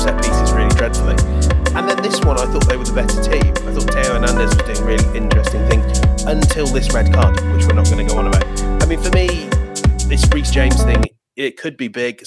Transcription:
0.00 0.30 E1 medium
0.00 9.79 D3 medium
0.00 9.79 G3 medium
0.00 9.79 A3 medium
0.00 2.17 B3 medium
0.00 0.29 E4 medium
0.00 1.67 A4 medium
0.00 1.19 B4 medium
0.00 0.17 D5 medium
0.00 1.48 E5 medium
0.04 1.82 C#5 medium
0.04 cross-stick medium
0.18 1.96 D5 medium
0.23 shaker medium
0.31 0.69 A1 loud
0.31 2.20 D4 medium
0.31 2.14 F#4 medium
0.47 shaker soft
0.70 1.28 A1 loud
0.70 kick loud
0.70 shaker medium
0.79 cross-stick loud
0.94 shaker soft
1.18 kick medium
1.18 cross-stick soft
1.18 shaker medium
1.26 1.74 D2 medium
1.42 shaker soft
1.50 kick loud
1.50 cross-stick medium
1.66 cross-stick loud
1.66 shaker medium
1.75 2.42 G4 medium
1.90 cross-stick medium
1.90 shaker soft
1.98 cross-stick medium
2.14 cross-stick medium
2.14 shaker medium
2.22 4.02 E1 medium
2.22 5.99 E4 medium
2.22 4.05 A4 medium
2.22 11.06 F#5 medium
2.22 kick loud
2.38 shaker soft
2.62 kick loud
2.62 shaker medium
2.70 cross-stick loud
2.85 shaker soft
3.09 cross-stick soft
3.09 shaker medium
3.17 5.00 C#5 medium
3.33 cross-stick medium
3.41 kick loud
3.56 cross-stick loud
3.56 shaker medium
3.80 shaker soft
3.88 5.71 D5 medium
3.88 cross-stick medium
4.04 shaker medium
4.12 4.50 E1 loud
4.27 shaker soft
4.36 6.19 B4 medium
4.51 5.30 E1 loud
4.51 kick loud
4.51 shaker medium
4.59 cross-stick loud
4.75 shaker soft
4.99 kick medium
4.99 cross-stick soft
4.99 shaker medium
5.31 6.02 B1 medium
5.31 7.14 C#5 medium
5.31 kick loud
5.31 cross-stick medium
5.47 cross-stick loud
5.47 shaker medium
5.71 kick medium
5.71 cross-stick medium
5.71 shaker soft
5.95 shaker medium
6.03 6.40 E1 loud
6.03 9.80 D4 medium
6.03 kick loud
6.18 shaker soft
6.42 6.99 E1 loud
6.42 kick loud
6.42 shaker medium
6.51 cross-stick loud
6.66 shaker soft
6.90 cross-stick soft
6.90 shaker medium
6.98 7.92 E2 medium
7.14 cross-stick soft
7.22 9.05 B4 medium
7.22 kick loud
7.37 cross-stick loud
7.37 shaker medium
7.61 shaker soft
7.70 cross-stick medium
7.85 shaker medium
7.93 8.30 E1 loud
8.09 shaker soft
8.17 10.00 G4 medium
8.33 9.14 E1 loud
8.33 kick loud
8.33 shaker medium
8.41 cross-stick loud
8.57 shaker soft
8.81 kick medium
8.81 cross-stick soft
8.81 shaker medium
9.04 shaker soft
9.13 9.35 B1 loud
9.13 kick loud
9.13 cross-stick medium
9.28 cross-stick loud
9.28 shaker medium
9.52 kick medium
9.52 cross-stick medium
9.52 shaker soft
9.76 shaker medium
9.83 11.06 B1 medium
9.83 11.06 B2 medium
9.83 11.06 A3 medium
9.83 11.06 B3 medium
9.83 11.06 C#4 medium
9.83 kick loud
9.99 shaker soft
10.23 kick loud
10.23 shaker medium
10.32 cross-stick loud
10.47 shaker soft
10.55 11.06 C#4 medium
10.71 cross-stick soft
10.71 shaker medium
10.79 11.06 A3 medium
10.95 cross-stick medium
11.03 kick loud

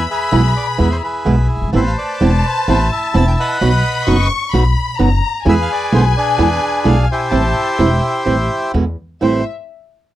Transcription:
0.00 1.50 B5 loud
0.11 0.79 G#4 medium
0.11 0.78 B4 medium
0.11 0.53 E5 loud
0.32 0.52 B1 loud
0.32 0.41 B2 loud
0.32 0.41 E3 loud
0.32 0.41 G#3 loud
0.32 0.41 B3 loud
0.32 0.41 E4 loud
0.57 0.67 D5 medium
0.78 0.99 E2 loud
0.78 0.87 B2 medium
0.78 0.88 E3 loud
0.78 0.88 G#3 loud
0.78 0.88 B3 loud
0.78 0.88 E4 loud
0.78 1.03 E4 medium
0.78 1.03 G#4 medium
0.78 0.90 B4 medium
0.91 0.97 C5 medium
1.04 1.70 E4 medium
1.04 1.70 G#4 medium
1.04 1.47 B4 medium
1.25 1.46 B1 loud
1.25 1.35 B2 loud
1.25 1.35 E3 loud
1.25 1.35 G#3 medium
1.25 1.35 B3 loud
1.25 1.35 E4 loud
1.56 1.61 F#1 medium
1.61 1.67 G1 medium
1.68 1.73 G#1 medium
1.73 1.93 A1 loud
1.73 1.82 E3 loud
1.73 1.82 B3 medium
1.73 1.83 C4 medium
1.73 1.83 E4 loud
1.73 1.97 B4 medium
1.73 2.44 C5 medium
1.73 1.80 E5 medium
1.73 3.57 A5 loud
1.87 1.92 F5 medium
1.98 2.88 B4 medium
1.98 2.46 D5 medium
2.21 2.41 E1 loud
2.21 2.30 E3 loud
2.21 2.30 B3 loud
2.21 2.30 C4 loud
2.21 2.30 E4 loud
2.45 2.68 C5 medium
2.68 2.87 A1 loud
2.68 2.77 E3 medium
2.68 2.77 B3 loud
2.68 2.77 C4 loud
2.68 2.77 E4 loud
2.68 3.58 E4 medium
2.68 2.90 C5 medium
2.92 3.16 E5 medium
3.14 3.34 E1 loud
3.14 3.23 E3 loud
3.14 3.23 B3 loud
3.14 3.23 C4 loud
3.14 3.24 E4 loud
3.14 3.26 A5 loud
3.27 3.32 G5 loud
3.40 4.27 B4 medium
3.40 4.28 D#5 medium
3.40 4.04 F#5 loud
3.61 3.80 B1 loud
3.61 3.70 B2 loud
3.61 3.70 F#3 medium
3.61 3.70 B3 loud
3.61 3.70 D#4 loud
3.61 3.70 F#4 loud
3.61 4.07 B5 loud
4.07 4.27 F#1 loud
4.07 4.16 B2 loud
4.07 4.16 F#3 medium
4.07 4.16 B3 loud
4.07 4.16 D#4 loud
4.07 4.16 F#4 loud
4.07 4.53 C#6 loud
4.53 4.73 B1 loud
4.53 4.62 B2 medium
4.53 4.62 F#3 loud
4.53 4.63 B3 loud
4.53 4.63 D#4 loud
4.53 4.63 F#4 loud
4.53 4.99 B5 loud
4.98 5.19 F#1 loud
4.98 5.08 B2 loud
4.98 5.08 F#3 medium
4.98 5.08 B3 loud
4.98 5.08 D#4 loud
4.98 5.09 F#4 loud
4.98 5.45 A#5 loud
5.45 5.66 E2 loud
5.45 5.54 B2 loud
5.45 5.55 D3 loud
5.45 5.55 G#3 loud
5.45 5.55 B3 loud
5.45 5.55 E4 loud
5.45 6.16 G#4 medium
5.45 6.16 B4 medium
5.45 7.28 G#5 loud
5.49 5.54 E5 loud
5.62 5.72 F5 loud
5.72 5.93 D5 loud
5.92 6.12 B1 loud
5.92 6.01 B2 loud
5.92 6.01 D3 loud
5.92 6.01 G#3 loud
5.92 6.01 B3 loud
5.92 6.02 E4 loud
5.92 6.05 C5 loud
6.17 7.05 D4 medium
6.17 7.05 G#4 medium
6.17 6.88 B4 loud
6.38 6.58 E2 loud
6.38 6.47 B2 medium
6.38 6.47 D3 loud
6.38 6.47 G#3 loud
6.38 6.48 B3 loud
6.38 6.48 E4 loud
6.84 7.05 B1 loud
6.84 6.94 B2 medium
6.84 6.94 D3 loud
6.84 6.94 G#3 loud
6.84 6.94 B3 loud
6.84 6.94 E4 loud
6.84 7.08 F5 loud
7.12 8.72 E4 medium
7.12 8.72 G4 medium
7.12 8.72 C5 loud
7.31 7.52 A1 loud
7.31 7.40 E3 medium
7.31 7.41 G3 loud
7.31 7.41 C4 loud
7.31 7.41 E4 loud
7.31 7.79 A5 loud
7.79 7.99 E1 loud
7.79 7.88 E3 loud
7.79 7.88 G3 loud
7.79 7.88 C4 loud
7.79 7.88 E4 loud
7.79 8.26 G5 medium
8.25 8.46 A1 loud
8.25 8.35 E3 medium
8.25 8.35 G3 loud
8.25 8.35 C4 medium
8.25 8.35 E4 loud
8.74 8.94 E2 loud
8.74 8.83 B2 medium
8.74 8.83 D3 medium
8.74 8.83 G#3 loud
8.74 8.83 B3 loud
8.74 8.84 E4 loud
9.21 9.41 A1 medium
9.21 9.40 A2 loud
9.21 9.40 E3 medium
9.21 9.40 G3 loud
9.21 9.41 C4 loud
9.21 9.41 E4 loud
9.21 9.44 C5 medium
9.21 9.44 E5 medium

